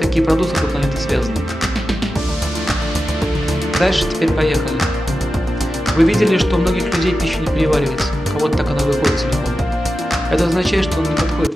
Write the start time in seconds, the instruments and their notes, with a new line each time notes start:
0.03 analog synth bass A1, synth arpeggio sound A2, analog synth pad G3 A3 C4, soft synth lead C5, kick, closed hi-hat
0.16 synth arpeggio sound A2, closed hi-hat, high tom
0.30 analog synth bass A1, synth arpeggio sound C3, closed hi-hat
0.43 synth arpeggio sound E3, closed hi-hat
0.56 analog synth bass E2, synth arpeggio sound A2, kick, clap, closed hi-hat
0.69 synth arpeggio sound A2, closed hi-hat
0.83 analog synth bass A1, synth arpeggio sound C3, closed hi-hat, high tom
0.96 analog synth bass A1, synth arpeggio sound E3, closed hi-hat
1.09 analog synth bass A1, synth arpeggio sound A2, kick, closed hi-hat
1.23 synth arpeggio sound A2, closed hi-hat
1.36 analog synth bass E2, synth arpeggio sound D3, closed hi-hat
1.49 synth arpeggio sound A2, clap, closed hi-hat
1.62 analog synth bass A1, synth arpeggio sound C3, kick, snare, clap, closed hi-hat
1.76 synth arpeggio sound A2, snare, closed hi-hat
1.89 analog synth bass A1, synth arpeggio sound E3, snare, closed hi-hat
2.02 synth arpeggio sound A2, snare, closed hi-hat
2.15 analog synth bass D2, synth arpeggio sound D3, analog synth pad F3 A3 D4, analog polysynth A3 D4 F4 D5, soft synth lead D5, kick, closed hi-hat, downlifter
2.29 synth arpeggio sound D3, closed hi-hat
2.42 analog synth bass D2, synth arpeggio sound E3, closed hi-hat
2.55 synth arpeggio sound E3, analog polysynth A3 D4 F4 D5, closed hi-hat
2.69 analog synth bass A1, synth arpeggio sound D3, kick, clap, closed hi-hat
2.82 synth arpeggio sound D3, closed hi-hat
2.95 analog synth bass D2, synth arpeggio sound E3, closed hi-hat
3.08 analog synth bass D2, synth arpeggio sound E3, closed hi-hat
3.22 analog synth bass D2, synth arpeggio sound D3, soft synth lead A4, kick, closed hi-hat
3.35 synth arpeggio sound D3, closed hi-hat, high tom
3.48 analog synth bass D2, synth arpeggio sound E3, closed hi-hat, high tom
3.62 synth arpeggio sound E3, closed hi-hat
3.75 analog synth bass D2, synth arpeggio sound D3, soft synth lead A4, kick, clap, closed hi-hat
3.88 synth arpeggio sound D3, closed hi-hat, high tom
4.01 analog synth bass D1, synth arpeggio sound E3, analog polysynth A3 D4 F4 D5, closed hi-hat
4.15 synth arpeggio sound E3, closed hi-hat
4.28 analog synth bass A#1, synth arpeggio sound A#2, analog synth pad A#3 C4 D4, analog polysynth A#3 D4 F4 C5, soft synth lead A#4, kick, closed hi-hat
4.41 synth arpeggio sound A#2, closed hi-hat, high tom
4.54 analog synth bass A#1, synth arpeggio sound C3, closed hi-hat
4.68 synth arpeggio sound C3, analog polysynth A#3 D4 F4 C5, closed hi-hat
4.81 analog synth bass F2, synth arpeggio sound A#2, kick, clap, closed hi-hat
4.94 synth arpeggio sound A#2, closed hi-hat
5.07 analog synth bass A#1, synth arpeggio sound C3, closed hi-hat, high tom
5.21 analog synth bass A#1, synth arpeggio sound C3, closed hi-hat
5.34 analog synth bass A#1, synth arpeggio sound A#2, kick, closed hi-hat
5.47 synth arpeggio sound A#2, closed hi-hat
5.61 analog synth bass A#1, synth arpeggio sound C3, closed hi-hat
5.74 synth arpeggio sound C3, closed hi-hat
5.87 analog synth bass A#1, synth arpeggio sound A#2, kick, clap, closed hi-hat
6.01 synth arpeggio sound A#2, closed hi-hat
6.14 analog synth bass A#2, synth arpeggio sound C3, analog polysynth A#3 D4 F4 C5, closed hi-hat
6.27 synth arpeggio sound C3, closed hi-hat
6.40 analog synth bass G1, synth arpeggio sound G3, analog synth pad G3, analog polysynth A#3 D4 G4 D5, soft synth lead A#4, kick, closed hi-hat
6.54 synth arpeggio sound G3, closed hi-hat
6.67 analog synth bass G1, synth arpeggio sound A3, closed hi-hat
6.80 synth arpeggio sound A3, analog polysynth A#3 D4 G4 D5, closed hi-hat
6.93 analog synth bass D2, synth arpeggio sound G3, kick, clap, closed hi-hat
7.07 synth arpeggio sound G3, closed hi-hat
7.20 analog synth bass G1, synth arpeggio sound A3, closed hi-hat
7.33 analog synth bass G1, synth arpeggio sound A3, closed hi-hat
7.46 analog synth bass G1, synth arpeggio sound G3, soft synth lead C5, kick, closed hi-hat
7.60 synth arpeggio sound G3, closed hi-hat, high tom
7.73 analog synth bass G1, synth arpeggio sound A3, soft synth lead A#4, closed hi-hat, high tom
7.86 synth arpeggio sound A3, closed hi-hat
8.00 analog synth bass G1, synth arpeggio sound G3, kick, clap, closed hi-hat
8.13 synth arpeggio sound G3, closed hi-hat, high tom
8.26 analog synth bass G2, synth arpeggio sound A3, analog polysynth A#3 D4 G4 D5, closed hi-hat
8.39 synth arpeggio sound A3, closed hi-hat
8.53 analog synth bass A#1, synth arpeggio sound A#2, analog synth pad A#3 C4 D4, analog polysynth A#3 D4 F4 C5, soft synth lead C5, kick, closed hi-hat
8.66 synth arpeggio sound A#2, closed hi-hat, high tom
8.79 analog synth bass A#1, synth arpeggio sound C3, closed hi-hat
8.92 synth arpeggio sound C3, analog polysynth A#3 D4 F4 C5, closed hi-hat
9.06 analog synth bass F2, synth arpeggio sound A#2, kick, clap, closed hi-hat
9.19 synth arpeggio sound A#2, closed hi-hat
9.32 analog synth bass A#1, synth arpeggio sound C3, soft synth lead D5, closed hi-hat, high tom
9.45 analog synth bass A#1, synth arpeggio sound C3, closed hi-hat
9.59 analog synth bass A#1, synth arpeggio sound A#2, soft synth lead F5, kick, closed hi-hat
9.72 synth arpeggio sound A#2, closed hi-hat
9.85 analog synth bass A#1, synth arpeggio sound A#3, closed hi-hat
9.99 synth arpeggio sound E3, closed hi-hat
10.12 analog synth bass A#1, synth arpeggio sound A#3, kick, clap, closed hi-hat
10.25 synth arpeggio sound A#2, closed hi-hat
10.38 analog synth bass A#1, synth arpeggio sound A2, closed hi-hat
10.52 synth arpeggio sound A#2, closed hi-hat
10.65 analog synth bass D2, synth arpeggio sound D3, analog synth pad F3 A3, analog polysynth A3 D4 F4 D5, soft synth lead D5, kick, closed hi-hat
10.78 synth arpeggio sound D3, closed hi-hat
10.91 analog synth bass D2, synth arpeggio sound E3, closed hi-hat
11.05 synth arpeggio sound E3, analog polysynth A3 D4 F4 D5, closed hi-hat
11.18 analog synth bass A1, synth arpeggio sound D3, kick, clap, closed hi-hat
11.31 synth arpeggio sound D3, closed hi-hat